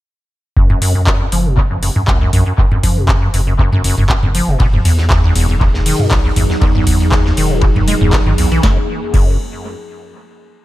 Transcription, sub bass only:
0, 0, Header, 1, 2, 480
1, 0, Start_track
1, 0, Tempo, 504202
1, 539, Time_signature, 4, 2, 24, 8
1, 10136, End_track
2, 0, Start_track
2, 0, Title_t, "Sub bass"
2, 0, Program_c, 0, 38
2, 539, Note_on_c, 0, 30, 98
2, 721, Note_off_c, 0, 30, 0
2, 778, Note_on_c, 0, 42, 97
2, 1212, Note_off_c, 0, 42, 0
2, 1258, Note_on_c, 0, 30, 83
2, 1813, Note_off_c, 0, 30, 0
2, 1978, Note_on_c, 0, 37, 92
2, 2160, Note_off_c, 0, 37, 0
2, 2218, Note_on_c, 0, 34, 90
2, 2313, Note_off_c, 0, 34, 0
2, 2698, Note_on_c, 0, 42, 100
2, 3132, Note_off_c, 0, 42, 0
2, 3178, Note_on_c, 0, 30, 82
2, 3733, Note_off_c, 0, 30, 0
2, 3785, Note_on_c, 0, 30, 96
2, 3960, Note_off_c, 0, 30, 0
2, 4024, Note_on_c, 0, 30, 101
2, 4200, Note_off_c, 0, 30, 0
2, 4264, Note_on_c, 0, 30, 102
2, 4349, Note_off_c, 0, 30, 0
2, 4378, Note_on_c, 0, 28, 97
2, 4561, Note_off_c, 0, 28, 0
2, 4617, Note_on_c, 0, 40, 102
2, 5051, Note_off_c, 0, 40, 0
2, 5097, Note_on_c, 0, 28, 85
2, 5653, Note_off_c, 0, 28, 0
2, 5818, Note_on_c, 0, 35, 95
2, 6000, Note_off_c, 0, 35, 0
2, 6057, Note_on_c, 0, 32, 93
2, 6152, Note_off_c, 0, 32, 0
2, 6538, Note_on_c, 0, 40, 102
2, 6972, Note_off_c, 0, 40, 0
2, 7017, Note_on_c, 0, 28, 84
2, 7573, Note_off_c, 0, 28, 0
2, 7624, Note_on_c, 0, 28, 97
2, 7800, Note_off_c, 0, 28, 0
2, 7865, Note_on_c, 0, 32, 86
2, 7949, Note_off_c, 0, 32, 0
2, 7979, Note_on_c, 0, 35, 81
2, 8073, Note_off_c, 0, 35, 0
2, 8104, Note_on_c, 0, 35, 96
2, 8189, Note_off_c, 0, 35, 0
2, 8218, Note_on_c, 0, 30, 95
2, 8358, Note_off_c, 0, 30, 0
2, 8699, Note_on_c, 0, 30, 95
2, 8922, Note_off_c, 0, 30, 0
2, 10136, End_track
0, 0, End_of_file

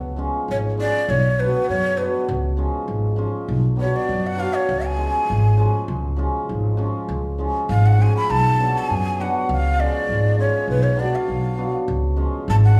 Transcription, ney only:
0, 0, Header, 1, 2, 480
1, 0, Start_track
1, 0, Tempo, 600000
1, 866, Time_signature, 2, 2, 24, 8
1, 10235, End_track
2, 0, Start_track
2, 0, Title_t, "Ney"
2, 0, Program_c, 0, 77
2, 407, Note_on_c, 0, 73, 84
2, 459, Note_off_c, 0, 73, 0
2, 645, Note_on_c, 0, 74, 96
2, 880, Note_on_c, 0, 73, 78
2, 892, Note_off_c, 0, 74, 0
2, 1118, Note_on_c, 0, 71, 80
2, 1130, Note_off_c, 0, 73, 0
2, 1351, Note_off_c, 0, 71, 0
2, 1356, Note_on_c, 0, 73, 92
2, 1580, Note_on_c, 0, 71, 63
2, 1592, Note_off_c, 0, 73, 0
2, 1824, Note_off_c, 0, 71, 0
2, 3041, Note_on_c, 0, 73, 79
2, 3169, Note_on_c, 0, 74, 70
2, 3181, Note_off_c, 0, 73, 0
2, 3414, Note_on_c, 0, 78, 78
2, 3426, Note_off_c, 0, 74, 0
2, 3518, Note_on_c, 0, 77, 83
2, 3530, Note_off_c, 0, 78, 0
2, 3647, Note_on_c, 0, 73, 76
2, 3659, Note_off_c, 0, 77, 0
2, 3887, Note_on_c, 0, 80, 84
2, 3899, Note_off_c, 0, 73, 0
2, 4605, Note_off_c, 0, 80, 0
2, 6161, Note_on_c, 0, 77, 77
2, 6289, Note_on_c, 0, 78, 88
2, 6301, Note_off_c, 0, 77, 0
2, 6416, Note_on_c, 0, 80, 83
2, 6428, Note_off_c, 0, 78, 0
2, 6530, Note_off_c, 0, 80, 0
2, 6535, Note_on_c, 0, 83, 93
2, 6645, Note_on_c, 0, 81, 108
2, 6657, Note_off_c, 0, 83, 0
2, 7025, Note_on_c, 0, 80, 92
2, 7037, Note_off_c, 0, 81, 0
2, 7369, Note_on_c, 0, 78, 72
2, 7381, Note_off_c, 0, 80, 0
2, 7600, Note_off_c, 0, 78, 0
2, 7620, Note_on_c, 0, 77, 85
2, 7842, Note_on_c, 0, 74, 94
2, 7854, Note_off_c, 0, 77, 0
2, 8311, Note_off_c, 0, 74, 0
2, 8316, Note_on_c, 0, 73, 70
2, 8536, Note_off_c, 0, 73, 0
2, 8559, Note_on_c, 0, 71, 72
2, 8666, Note_on_c, 0, 73, 72
2, 8678, Note_off_c, 0, 71, 0
2, 8797, Note_on_c, 0, 74, 70
2, 8809, Note_off_c, 0, 73, 0
2, 8922, Note_on_c, 0, 77, 59
2, 8934, Note_off_c, 0, 74, 0
2, 9399, Note_off_c, 0, 77, 0
2, 9999, Note_on_c, 0, 81, 88
2, 10047, Note_off_c, 0, 81, 0
2, 10119, Note_on_c, 0, 78, 73
2, 10235, Note_off_c, 0, 78, 0
2, 10235, End_track
0, 0, End_of_file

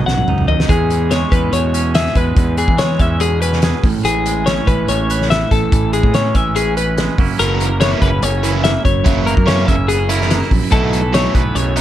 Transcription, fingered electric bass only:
0, 0, Header, 1, 2, 480
1, 0, Start_track
1, 0, Key_signature, 4, "major"
1, 0, Tempo, 417827
1, 800, Time_signature, 4, 2, 24, 8
1, 13565, End_track
2, 0, Start_track
2, 0, Title_t, "Fingered electric bass"
2, 0, Program_c, 0, 33
2, 72, Note_on_c, 0, 35, 80
2, 291, Note_off_c, 0, 35, 0
2, 317, Note_on_c, 0, 37, 67
2, 534, Note_off_c, 0, 37, 0
2, 555, Note_on_c, 0, 39, 67
2, 773, Note_off_c, 0, 39, 0
2, 795, Note_on_c, 0, 40, 75
2, 1424, Note_off_c, 0, 40, 0
2, 1517, Note_on_c, 0, 40, 81
2, 1728, Note_off_c, 0, 40, 0
2, 1755, Note_on_c, 0, 40, 91
2, 2386, Note_off_c, 0, 40, 0
2, 2477, Note_on_c, 0, 40, 81
2, 2690, Note_off_c, 0, 40, 0
2, 2718, Note_on_c, 0, 40, 94
2, 3035, Note_off_c, 0, 40, 0
2, 3083, Note_on_c, 0, 52, 68
2, 3399, Note_off_c, 0, 52, 0
2, 3440, Note_on_c, 0, 40, 84
2, 4280, Note_off_c, 0, 40, 0
2, 4408, Note_on_c, 0, 33, 74
2, 4515, Note_off_c, 0, 33, 0
2, 4641, Note_on_c, 0, 33, 81
2, 5273, Note_off_c, 0, 33, 0
2, 5371, Note_on_c, 0, 33, 85
2, 5582, Note_off_c, 0, 33, 0
2, 5613, Note_on_c, 0, 33, 105
2, 6240, Note_off_c, 0, 33, 0
2, 6333, Note_on_c, 0, 33, 90
2, 6543, Note_off_c, 0, 33, 0
2, 6575, Note_on_c, 0, 33, 86
2, 6889, Note_off_c, 0, 33, 0
2, 6932, Note_on_c, 0, 45, 70
2, 7247, Note_off_c, 0, 45, 0
2, 7293, Note_on_c, 0, 33, 82
2, 8128, Note_off_c, 0, 33, 0
2, 8254, Note_on_c, 0, 30, 72
2, 8360, Note_off_c, 0, 30, 0
2, 8497, Note_on_c, 0, 30, 93
2, 9121, Note_off_c, 0, 30, 0
2, 9209, Note_on_c, 0, 30, 80
2, 9420, Note_off_c, 0, 30, 0
2, 9448, Note_on_c, 0, 30, 100
2, 10075, Note_off_c, 0, 30, 0
2, 10169, Note_on_c, 0, 30, 81
2, 10379, Note_off_c, 0, 30, 0
2, 10411, Note_on_c, 0, 30, 83
2, 10723, Note_off_c, 0, 30, 0
2, 10767, Note_on_c, 0, 42, 81
2, 11080, Note_off_c, 0, 42, 0
2, 11129, Note_on_c, 0, 30, 81
2, 11958, Note_off_c, 0, 30, 0
2, 12076, Note_on_c, 0, 34, 72
2, 12183, Note_off_c, 0, 34, 0
2, 12319, Note_on_c, 0, 35, 92
2, 12941, Note_off_c, 0, 35, 0
2, 13037, Note_on_c, 0, 35, 91
2, 13244, Note_off_c, 0, 35, 0
2, 13269, Note_on_c, 0, 35, 104
2, 13565, Note_off_c, 0, 35, 0
2, 13565, End_track
0, 0, End_of_file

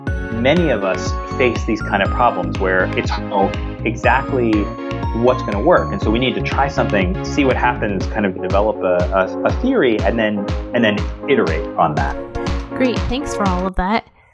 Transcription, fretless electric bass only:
0, 0, Header, 1, 3, 480
1, 0, Start_track
1, 0, Tempo, 495868
1, 67, Time_signature, 4, 2, 24, 8
1, 13251, End_track
2, 0, Start_track
2, 0, Title_t, "Fretless electric bass"
2, 0, Program_c, 0, 35
2, 67, Note_on_c, 0, 30, 99
2, 241, Note_off_c, 0, 30, 0
2, 307, Note_on_c, 0, 30, 93
2, 481, Note_off_c, 0, 30, 0
2, 548, Note_on_c, 0, 42, 105
2, 722, Note_off_c, 0, 42, 0
2, 914, Note_on_c, 0, 30, 87
2, 995, Note_off_c, 0, 30, 0
2, 1266, Note_on_c, 0, 30, 92
2, 1440, Note_off_c, 0, 30, 0
2, 1746, Note_on_c, 0, 33, 87
2, 1921, Note_off_c, 0, 33, 0
2, 1987, Note_on_c, 0, 32, 97
2, 2161, Note_off_c, 0, 32, 0
2, 2354, Note_on_c, 0, 32, 98
2, 2436, Note_off_c, 0, 32, 0
2, 2707, Note_on_c, 0, 32, 91
2, 2881, Note_off_c, 0, 32, 0
2, 3074, Note_on_c, 0, 44, 97
2, 3156, Note_off_c, 0, 44, 0
2, 3314, Note_on_c, 0, 32, 85
2, 3396, Note_off_c, 0, 32, 0
2, 3428, Note_on_c, 0, 32, 90
2, 3602, Note_off_c, 0, 32, 0
2, 3668, Note_on_c, 0, 35, 79
2, 3841, Note_off_c, 0, 35, 0
2, 3907, Note_on_c, 0, 34, 99
2, 4081, Note_off_c, 0, 34, 0
2, 4147, Note_on_c, 0, 34, 99
2, 4321, Note_off_c, 0, 34, 0
2, 4388, Note_on_c, 0, 46, 93
2, 4562, Note_off_c, 0, 46, 0
2, 4754, Note_on_c, 0, 34, 75
2, 4836, Note_off_c, 0, 34, 0
2, 5107, Note_on_c, 0, 34, 88
2, 5281, Note_off_c, 0, 34, 0
2, 5587, Note_on_c, 0, 38, 86
2, 5761, Note_off_c, 0, 38, 0
2, 5827, Note_on_c, 0, 37, 102
2, 6001, Note_off_c, 0, 37, 0
2, 6194, Note_on_c, 0, 37, 95
2, 6276, Note_off_c, 0, 37, 0
2, 6308, Note_on_c, 0, 39, 94
2, 6482, Note_off_c, 0, 39, 0
2, 6547, Note_on_c, 0, 37, 84
2, 6721, Note_off_c, 0, 37, 0
2, 6914, Note_on_c, 0, 49, 92
2, 6996, Note_off_c, 0, 49, 0
2, 7027, Note_on_c, 0, 37, 87
2, 7119, Note_off_c, 0, 37, 0
2, 7155, Note_on_c, 0, 37, 84
2, 7236, Note_off_c, 0, 37, 0
2, 7395, Note_on_c, 0, 37, 79
2, 7477, Note_off_c, 0, 37, 0
2, 7508, Note_on_c, 0, 32, 88
2, 7600, Note_off_c, 0, 32, 0
2, 7635, Note_on_c, 0, 31, 84
2, 7717, Note_off_c, 0, 31, 0
2, 13251, End_track
3, 0, Start_track
3, 0, Title_t, "Muted fretless electric bass strokes"
3, 2949, Note_on_c, 9, 29, 46
3, 3045, Note_off_c, 9, 29, 0
3, 13251, End_track
0, 0, End_of_file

